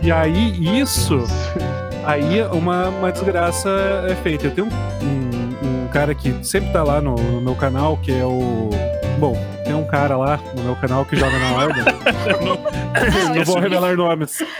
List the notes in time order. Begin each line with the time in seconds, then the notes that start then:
0.02 F2 F3 C4 D4 G4 A4
0.20 D4 B4
0.32 E2 F3 C4 D4 A4
0.63 F2 F3 C4 D4 A4 C5 G5
0.84 A4 E5
0.96 F#2 C3 F#3 A3 D4 F#4
1.27 E2 C3 F#3 A3 D4 F#4 D5
1.58 F#2 C3 F#3 A3 D4 F#4 C5
1.89 G2 D3 F3 B3 D4 G4 B4
2.09 F4 D5
2.21 D3 F3 B3 D4 G4
2.52 D3 F3 B3 D4 G4 B4 G5
2.72 G4 E5
2.83 F2 F3 C4 E4 F4 A4 D5
3.14 F3 C4 E4 A4 C5
3.36 D4 B4
3.46 F3 C4 E4 A4 C5 G5
3.65 G4 E5
3.76 D2 D3 A3 C4 F#4 A4 C5
4.08 D3 A3 C4 D4 F#4 A4 B4
4.29 C4 A4
4.39 D3 A3 C4 F#4 A4 F#5
4.59 G4 E5
4.69 G1 D3 F3 B3 D4 F4 G4 D5
4.89 E4 C5
5.00 D3 F3 B3 D4 G4 B4
5.20 C4 A4
5.32 D3 F3 B3 D4 G4
5.51 E4 C5
5.61 C2 C3 G3 B3 E4 G4
5.93 C3 G3 B3 E4 G4
6.24 C3 G3 B3 E4 G4
6.54 C2 C3 G3 B3 E4 G4
6.60 D5
6.85 C3 G3 B3 E4 G4
7.17 C3 G3 B3 E4 G4 C5
7.47 F2 F3 C4 D4 A4
7.60 B4
7.78 F3 C4 D4 A4
8.09 F3 C4 D4 A4 A5
8.30 F5
8.40 F#2 C3 F#3 A3 D4 F#4 E5
8.71 E2 C3 F#3 A3 D4 F#4 D5
8.93 C5
9.02 F#2 C3 F#3 A3 D4 F#4
9.24 D5
9.32 G2 D3 F3 B3 D4 G4 B4
9.52 D5
9.65 D3 F3 B3 D4 G4
9.95 D3 F3 B3 D4 G4
10.25 F2 F3 C4 E4 A4
10.45 E4 C5
10.57 F3 C4 E4 G4 A4 E5
10.87 F3 C4 E4 A4 F5
11.07 A4 E5
11.18 D2 D3 A3 C4 F#4 A4
11.48 D3 A3 C4 F#4 A4
11.80 D3 A3 C4 F#4 A4 F#5
11.99 G4 E5
12.10 G1 D3 F3 B3 D4 F4 G4 D5
12.31 D4 B4
12.41 A1 D3 F3 B3 D4 G4
12.72 B1 D3 F3 B3 D4 G4
13.03 C2 C3 G3 B3 E4 G4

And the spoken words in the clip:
E aí, isso. Tenso. Aí uma, uma desgraça é feita. Eu tenho um, um, um cara que sempre tá lá no, no meu canal, que é o. Bom, tem um cara lá no meu canal que joga na ordem. não, não vou revelar nomes.